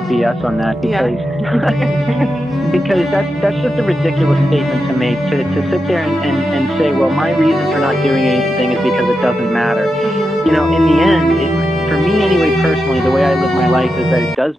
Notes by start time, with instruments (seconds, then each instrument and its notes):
Already playing: harp C#3 E3 F#3 C#4, cello F#4
0.18 harp F#3
0.39 harp D2
0.61 harp D3
0.83 harp E3
1.03 harp D3
1.24 harp C#3
1.47 harp D3
1.66 harp F#3, cello D4
1.87 harp D3
2.08 cello B3, harp B3
2.30 harp F#3
2.49 harp D3, cello C#4
2.71 harp F#3
2.90 harp D2, cello D4
3.13 harp D3
3.33 harp E3, cello D4
3.54 harp D3
3.77 harp C#3
3.98 harp D3
4.17 harp F#3, cello E4
4.38 harp D3, cello C#4
4.58 harp B3, cello D4
4.79 harp F#3, cello C#4
5.00 harp D3, cello D4
5.24 harp F#3
5.41 harp G2, cello C#4
5.64 harp G3
5.84 harp A3, cello D4
6.05 harp G3, cello E4
6.25 harp F#3, cello D4
6.47 harp G3
6.68 harp B3, cello E4
6.89 harp G3
7.08 harp D3, cello D4
7.31 harp B3, cello E4
7.50 harp G3, cello F#4
7.72 harp B3, cello A4
7.92 harp D3, cello G4
8.13 harp G3
8.35 harp A3
8.56 harp G3
8.75 harp F#3, cello B4
8.99 harp G3
9.19 harp B3, cello A4
9.40 harp G3
9.61 harp D3
9.82 harp B3
10.04 harp G3
10.25 harp B3
10.46 harp E2, cello E4
10.67 harp E3
10.90 harp F#3
11.10 harp E3
11.30 harp D3, cello G4
11.52 harp E3
11.72 harp B3
11.93 harp E3
12.13 harp E4
12.35 harp B3
12.55 harp E3
12.76 harp B3
12.96 harp F#2, cello F#4
13.19 harp E3
13.39 harp F#3
13.61 harp E3
13.82 harp D3, cello A#4
14.04 harp E3
14.25 harp A#3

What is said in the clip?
BS on that Yeah. because that's that's just a ridiculous statement to make to to sit there and, and and say well my reason for not doing anything is because it doesn't matter. Mm-hmm. You know in the end it for me anyway personally the way i live my life is that it does